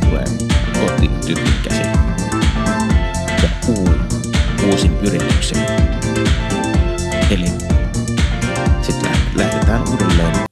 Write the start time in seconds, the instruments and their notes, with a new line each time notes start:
0.02 fingered electric bass A#1, analog polysynth A#3 D4 F4 A4 D5, clean electric guitar F4 A4 A#4 D5, string section D5, kick, closed hi-hat, tambourine
0.15 tambourine, low conga
0.26 fingered electric bass A#2, muted clean electric guitar stroke, open hi-hat, tambourine, high conga, low conga
0.39 fingered electric bass A#2, closed hi-hat, tambourine
0.50 fingered electric bass A#1, analog polysynth A#3 D4 F4 A4 D5, kick, clap, closed hi-hat
0.63 clean electric guitar F4 A4 A#4 D5, tambourine, high conga
0.74 fingered electric bass C3, analog polysynth A#3 D4 F4 G4 C5, string section F4, clean electric guitar F4 A#4 C5 D5, open hi-hat, tambourine, low conga
0.87 fingered electric bass C3, analog polysynth A#3 D4 F4 G4 C5, closed hi-hat, tambourine
0.97 fingered electric bass C2, analog polysynth A#3 D4 F4 G4 C5, kick, closed hi-hat, tambourine, high conga
1.11 muted fingered electric bass stroke, tambourine
1.22 fingered electric bass C3, open hi-hat, tambourine
1.35 fingered electric bass C3, clean electric guitar F4 A#4 C5 D5, closed hi-hat, tambourine, high conga
1.46 fingered electric bass C2, kick, clap, closed hi-hat, tambourine
1.59 muted clean electric guitar stroke, tambourine
1.70 fingered electric bass A2, string section G4 C5 A5, clean electric guitar G4 A4 C5 E5, open hi-hat, tambourine, high conga
1.83 fingered electric bass A2, closed hi-hat, tambourine
1.94 fingered electric bass A1, analog polysynth A3 C4 E4 G4 C5, kick, closed hi-hat, tambourine
2.07 analog polysynth A3 C4 E4 G4 C5, tambourine, low conga
2.18 fingered electric bass A2, muted clean electric guitar stroke, open hi-hat, tambourine, high conga, low conga
2.31 fingered electric bass A2, analog polysynth A3 C4 E4 G4 A4, closed hi-hat, tambourine
2.42 fingered electric bass A1, kick, clap, closed hi-hat
2.55 analog polysynth A3 C4 E4 G4 D5, clean electric guitar G4 A4 C5 E5, tambourine, high conga
2.65 fingered electric bass A2, analog polysynth A3 C4 E4 G4 C5, open hi-hat, tambourine, low conga
2.79 fingered electric bass A2, closed hi-hat, tambourine
2.89 fingered electric bass F2, string section F3 E5, analog polysynth C4 F4 A4 E5, clean electric guitar F4 A4 C5 E5, kick, closed hi-hat, tambourine, high conga
3.04 tambourine
3.14 fingered electric bass F1, open hi-hat, tambourine
3.27 fingered electric bass F1, clean electric guitar F4 A4 C5 E5, closed hi-hat, tambourine, high conga
3.38 fingered electric bass F2, kick, clap, closed hi-hat
3.52 muted clean electric guitar stroke, tambourine
3.62 fingered electric bass F1, open hi-hat, tambourine, high conga
3.76 fingered electric bass F1, closed hi-hat, tambourine
3.86 fingered electric bass A#1, analog polysynth A#3 D4 F4 A4 D5, clean electric guitar F4 A4 A#4 D5, string section D5, kick, closed hi-hat, tambourine
4.00 tambourine, low conga
4.10 fingered electric bass A#2, muted clean electric guitar stroke, open hi-hat, tambourine, high conga, low conga
4.24 fingered electric bass A#2, closed hi-hat, tambourine
4.34 fingered electric bass A#1, analog polysynth A#3 D4 F4 A4 D5, kick, clap, closed hi-hat
4.48 clean electric guitar F4 A4 A#4 D5, tambourine, high conga
4.57 fingered electric bass C3, analog polysynth A#3 D4 F4 G4 C5, string section F4, clean electric guitar F4 A#4 C5 D5, open hi-hat, tambourine, low conga
4.71 fingered electric bass C3, analog polysynth A#3 D4 F4 G4 C5, closed hi-hat, tambourine
4.81 fingered electric bass C2, analog polysynth A#3 D4 F4 G4 C5, kick, closed hi-hat, tambourine, high conga
4.95 muted fingered electric bass stroke, tambourine
5.06 fingered electric bass C3, open hi-hat, tambourine
5.20 fingered electric bass C3, clean electric guitar F4 A#4 C5 D5, closed hi-hat, tambourine, high conga
5.30 fingered electric bass C2, kick, clap, closed hi-hat
5.43 muted clean electric guitar stroke, tambourine
5.54 fingered electric bass A2, string section G4 C5 A5, clean electric guitar G4 A4 C5 E5, open hi-hat, tambourine, high conga
5.68 fingered electric bass A2, closed hi-hat, tambourine
5.78 fingered electric bass A1, analog polysynth A3 C4 E4 G4 C5, kick, closed hi-hat, tambourine
5.91 analog polysynth A3 C4 E4 G4 C5, tambourine, low conga
6.02 fingered electric bass A2, analog polysynth A3 C4 E4 G4 D5, muted clean electric guitar stroke, open hi-hat, tambourine, high conga, low conga
6.15 fingered electric bass A2, analog polysynth A3 C4 E4 G4 C5, closed hi-hat, tambourine
6.26 fingered electric bass A1, analog polysynth A3 C4, clean electric guitar E5, kick, clap, closed hi-hat
6.39 clean electric guitar G4 A4 C5 E5, tambourine, high conga
6.50 fingered electric bass A2, analog polysynth A3 C4 E4 G4 D5, clean electric guitar G5, open hi-hat, tambourine, low conga
6.64 fingered electric bass A2, closed hi-hat, tambourine
6.73 fingered electric bass F2, string section F3 E5, analog polysynth C4 F4 A4 E5, clean electric guitar F4 A4 C5 E5, kick, closed hi-hat, tambourine, high conga
6.88 tambourine
6.98 fingered electric bass F1, open hi-hat, tambourine
7.11 fingered electric bass F1, clean electric guitar F4 A4 C5 E5, closed hi-hat, tambourine, high conga
7.22 fingered electric bass F2, kick, clap, closed hi-hat, tambourine
7.35 muted clean electric guitar stroke, tambourine
7.46 fingered electric bass F1, open hi-hat, tambourine, high conga
7.59 fingered electric bass F1, closed hi-hat, tambourine
7.69 fingered electric bass A#1, analog polysynth A#3 D4 F4 A4 D5, clean electric guitar F4 A4 A#4 D5, string section D5, kick, closed hi-hat, tambourine
7.83 tambourine, low conga
7.94 fingered electric bass A#2, muted clean electric guitar stroke, open hi-hat, tambourine, high conga, low conga
8.08 fingered electric bass A#2, closed hi-hat, tambourine
8.18 fingered electric bass A#1, analog polysynth A#3 D4 F4 A4 D5, kick, clap, closed hi-hat
8.31 clean electric guitar F4 A4 A#4 F5, tambourine, high conga
8.41 fingered electric bass C3, analog polysynth A#3 D4 F4 G4 C5, string section F4 A#5, clean electric guitar F4 A#4 C5 D5, open hi-hat, tambourine, low conga
8.55 fingered electric bass C3, analog polysynth A#3 D4 F4 G4 C5, closed hi-hat, tambourine
8.65 fingered electric bass C2, analog polysynth A#3 D4 F4 G4 C5, kick, closed hi-hat, tambourine, high conga
8.79 muted fingered electric bass stroke, tambourine
8.90 fingered electric bass C3, open hi-hat, tambourine
9.03 fingered electric bass C3, clean electric guitar F4 A#4 C5 D5, closed hi-hat, tambourine, high conga
9.14 fingered electric bass C2, kick, clap, closed hi-hat
9.27 muted clean electric guitar stroke, tambourine
9.37 fingered electric bass A2, string section G4 C5 A5, clean electric guitar G4 A4 C5 E5, open hi-hat, tambourine, high conga
9.51 fingered electric bass A2, closed hi-hat, tambourine
9.61 fingered electric bass A1, analog polysynth A3 C4 E4 G4 C5, kick, closed hi-hat, tambourine
9.75 analog polysynth A3 C4 E4 G4 C5, tambourine, low conga
9.86 fingered electric bass A2, muted clean electric guitar stroke, open hi-hat, tambourine, high conga, low conga
9.99 fingered electric bass A2, analog polysynth A3 C4 E4 G4 A4, closed hi-hat, tambourine
10.10 fingered electric bass A1, kick, clap, closed hi-hat
10.23 analog polysynth A3 C4 E4 G4 D5, clean electric guitar G4 A4 C5 E5, tambourine, high conga
10.34 fingered electric bass A2, analog polysynth A3 C4 E4 G4 C5, open hi-hat, tambourine, low conga